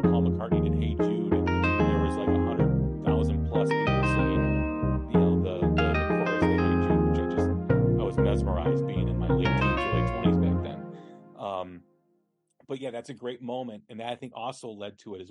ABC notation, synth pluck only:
X:1
M:4/4
L:1/16
Q:1/4=94
K:Fm
V:1 name="Synth pluck"
[F,EA]3 [F,EA]3 [F,EA]2 [F,EA]3 [F,EA]3 [F,EA]2 | [E,CB]3 [E,CB]3 [E,CB]2 z2 [E,CB] z4 z | [F,EA]3 [F,EA]3 [F,EA]2 [F,EA]3 [F,EA]3 [F,EA]2 | [D,CB]3 [D,CB]3 [D,CB]2 z2 [D,CB] z4 z |
[F,EA]2 z12 z2 |]